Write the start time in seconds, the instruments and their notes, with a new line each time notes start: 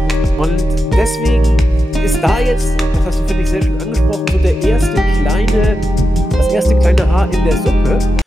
Already playing: sub bass D#1, tine electric piano D#3 D#4 G4 C#5, nylon-string guitar G4
0.07 tine electric piano D#3 D#4 G4, finger snap, open hi-hat, shaker
0.13 tine electric piano C#5
0.24 kick, shaker
0.44 open hi-hat
0.58 shaker
0.77 open hi-hat, shaker
0.92 sub bass A#1, nylon-string guitar A#4, kick, shaker
1.11 open hi-hat, shaker
1.22 sub bass A#1, tine electric piano D#3 D#4, shaker
1.26 tine electric piano G4 C#5
1.44 open hi-hat, shaker
1.59 finger snap, kick, shaker
1.79 shaker
1.93 sub bass D#1, nylon-string guitar D#4, shaker
2.12 nylon-string guitar F4, open hi-hat, shaker
2.25 sub bass D#1, tine electric piano D#3 D#4 G4 C#5, nylon-string guitar G4, kick, shaker
2.46 open hi-hat, shaker
2.60 shaker
2.75 tine electric piano D#3 D#4, finger snap, open hi-hat
2.80 tine electric piano G4 C#5, shaker
2.94 kick, shaker
3.13 open hi-hat
3.28 nylon-string guitar D#4, shaker
3.46 open hi-hat, shaker
3.61 kick, shaker
3.80 open hi-hat, shaker
3.92 sub bass A#1, tine electric piano D#3 D#4 G4, shaker
3.99 tine electric piano C#5
4.13 open hi-hat, shaker
4.27 sub bass C#2, finger snap, kick, shaker
4.46 open hi-hat, shaker
4.62 sub bass G1, nylon-string guitar D#4, shaker
4.80 nylon-string guitar F4, open hi-hat, shaker
4.95 sub bass F1, tine electric piano F3 G#3 D#4 G4, analog synth pad F3 G#3 D#4 G5, nylon-string guitar G4, kick, shaker
5.14 open hi-hat
5.30 shaker
5.47 tine electric piano F3 D#4, finger snap, open hi-hat, shaker
5.51 tine electric piano G#3 G4
5.64 kick, shaker
5.83 open hi-hat, muted conga
5.97 low conga, shaker
6.16 open hi-hat, high conga, shaker
6.31 sub bass C2, nylon-string guitar C5, kick, shaker
6.49 open hi-hat, shaker
6.62 sub bass C2, tine electric piano F3 D#4, shaker
6.66 tine electric piano G4 G#4
6.83 open hi-hat, shaker
6.98 finger snap, kick, shaker
7.18 shaker
7.32 sub bass F1, nylon-string guitar D#4, high conga, shaker
7.51 nylon-string guitar F4, open hi-hat, shaker
7.65 sub bass F1, tine electric piano F3 G#3 D#4 G4, nylon-string guitar G4, kick, shaker
7.85 open hi-hat
8.00 shaker
8.16 tine electric piano F3 D#4